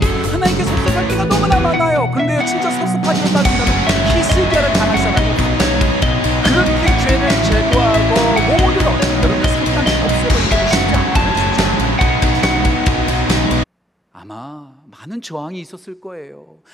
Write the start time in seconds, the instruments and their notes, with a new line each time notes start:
0.02 picked electric bass F#1, overdriven electric guitar F#2 C#3 F#3, electric slide guitar A4, kick, closed hi-hat
0.23 picked electric bass F#1, overdriven electric guitar F#2 C#3, closed hi-hat
0.45 picked electric bass F#1, overdriven electric guitar F#2 C#3, snare, closed hi-hat
0.66 picked electric bass F#1, overdriven electric guitar F#2 C#3 F#3, closed hi-hat
0.77 kick, snare
0.86 picked electric bass A1, overdriven electric guitar A2 E3 A3, electric slide guitar C#5, kick, closed hi-hat
1.10 picked electric bass A1, overdriven electric guitar A2 E3, electric slide guitar B4, closed hi-hat
1.31 picked electric bass A1, overdriven electric guitar A2 E3, snare, closed hi-hat
1.52 picked electric bass E1, overdriven electric guitar E2 B2 E3, electric slide guitar B4, kick, closed hi-hat
1.74 overdriven electric guitar E2 B2, electric slide guitar F#5
1.96 overdriven electric guitar E2 B2
2.16 overdriven electric guitar E2 B2, electric slide guitar E5
2.38 overdriven electric guitar E2 B2 E3, electric slide guitar F#5
2.59 overdriven electric guitar B2 F#3 B3
2.80 overdriven electric guitar B2 F#3
3.03 overdriven electric guitar B2 F#3, snare
3.14 snare
3.24 overdriven electric guitar B2 F#3, snare
3.35 snare
3.45 picked electric bass F#1, overdriven electric guitar F#2 C#3 F#3 A3 C#4, electric slide guitar F#5, kick, crash
3.67 picked electric bass F#1, overdriven electric guitar F#3 A3 C#4, kick, ride
3.87 picked electric bass F#1, overdriven electric guitar C#3 F#3 A3 C#4, electric slide guitar E5, snare, ride
4.08 overdriven electric guitar F#2 C#3 F#3 A3 C#4, kick, ride
4.29 picked electric bass F#1, overdriven electric guitar C#3 F#3 A3 C#4, electric slide guitar D#5, kick, ride
4.51 picked electric bass F#1, overdriven electric guitar F#3 A3 C#4, electric slide guitar E5, ride
4.71 picked electric bass F#1, overdriven electric guitar F#2 C#3 F#3 A3 C#4, ride
4.75 snare
4.94 picked electric bass F#1, overdriven electric guitar F#3 A3 C#4, electric slide guitar F#5, ride
5.16 picked electric bass B1, overdriven electric guitar B2 F#3 B3 D#4, electric slide guitar D#5, kick, ride
5.37 picked electric bass B1, overdriven electric guitar F#3 B3 D#4, kick, ride
5.60 picked electric bass B1, overdriven electric guitar B2 F#3 B3 D#4, electric slide guitar C#5, snare, ride
5.81 overdriven electric guitar B2 F#3 B3 D#4, kick, ride
6.02 picked electric bass B1, overdriven electric guitar B2 F#3 B3 D#4, electric slide guitar D#5, kick, ride
6.23 picked electric bass B1, overdriven electric guitar F#3 B3 D#4, ride
6.45 picked electric bass B1, overdriven electric guitar B2 F#3 B3 D#4, electric slide guitar D#5, snare, ride
6.66 picked electric bass B1, overdriven electric guitar F#3 B3 D#4, ride
6.86 picked electric bass A1, overdriven electric guitar A2 E3 A3 C#4 E4, electric slide guitar F#5, kick, ride
7.08 picked electric bass A1, overdriven electric guitar A3 C#4 E4, kick, ride
7.28 picked electric bass A1, overdriven electric guitar E3 A3 C#4 E4, electric slide guitar E5, snare, ride
7.50 overdriven electric guitar A2 E3 A3 C#4 E4, kick, ride
7.71 picked electric bass A1, overdriven electric guitar E3 A3 C#4 E4, electric slide guitar D#5, kick, ride
7.94 picked electric bass A1, overdriven electric guitar A3 C#4 E4, electric slide guitar E5, ride
8.15 picked electric bass A1, overdriven electric guitar A2 E3 A3 C#4 E4, snare, ride
8.36 picked electric bass A1, overdriven electric guitar A3 C#4 E4, electric slide guitar F#5, ride
8.58 picked electric bass B1, overdriven electric guitar B2 F#3 B3 D#4, electric slide guitar D#5, kick, ride
8.80 picked electric bass B1, overdriven electric guitar F#3 B3 D#4, kick, ride
9.00 picked electric bass B1, overdriven electric guitar B2 F#3 B3, electric slide guitar C#5, snare, ride
9.04 overdriven electric guitar D#4
9.23 overdriven electric guitar B2 F#3 B3 D#4, kick, ride
9.44 picked electric bass B1, overdriven electric guitar B2 F#3 B3 D#4, electric slide guitar D#5, kick, ride
9.66 picked electric bass B1, overdriven electric guitar F#3 B3 D#4, ride
9.86 picked electric bass B1, overdriven electric guitar B2 F#3 B3 D#4, electric slide guitar D#5, snare, ride
10.08 picked electric bass B1, overdriven electric guitar F#3 B3 D#4, ride
10.30 picked electric bass F#1, overdriven electric guitar F#2 C#3 F#3 A3 C#4, kick, crash
10.51 picked electric bass F#1, overdriven electric guitar F#3 A3 C#4, electric slide guitar E5, kick, ride
10.71 picked electric bass F#1, overdriven electric guitar C#3 F#3 A3, electric slide guitar F#5, snare, ride
10.75 overdriven electric guitar C#4
10.94 overdriven electric guitar F#2 C#3 F#3 A3 C#4, kick, ride
11.15 picked electric bass F#1, overdriven electric guitar C#3 F#3 A3 C#4, electric slide guitar A5, kick, ride
11.36 picked electric bass F#1, overdriven electric guitar F#3 A3 C#4, ride
11.57 picked electric bass F#1, overdriven electric guitar F#2 C#3 F#3 A3 C#4, snare, ride
11.79 picked electric bass A#1, overdriven electric guitar F#3 A3 C#4, ride
11.99 picked electric bass B1, overdriven electric guitar B2 F#3 B3 D#4, electric slide guitar F#5, kick, ride
12.22 picked electric bass B1, overdriven electric guitar F#3 B3 D#4, kick, ride
12.33 snare
12.43 picked electric bass B1, overdriven electric guitar B2 F#3 B3 D#4, electric slide guitar F#5, snare, ride
12.64 overdriven electric guitar B2 F#3 B3 D#4, kick, ride
12.86 picked electric bass B1, overdriven electric guitar B2 F#3 B3 D#4, kick, ride
13.07 picked electric bass B1, overdriven electric guitar F#3 B3 D#4, ride
13.28 picked electric bass B1, overdriven electric guitar B2 F#3 B3 D#4, snare, ride
13.50 picked electric bass B1, overdriven electric guitar F#3 B3 D#4, ride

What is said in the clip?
하나님께 섭섭할 때가 너무나 많아요. 그런데요, 진짜 섭섭하기로 따진다면 히스기야를 당할 사람이 없습니다. 그렇게 죄를 제거하고 모든 어, 여러분들 산당 없애버리는 게 쉽지 않아요. 쉽지 않아요. 아마 많은 저항이 있었을 거예요.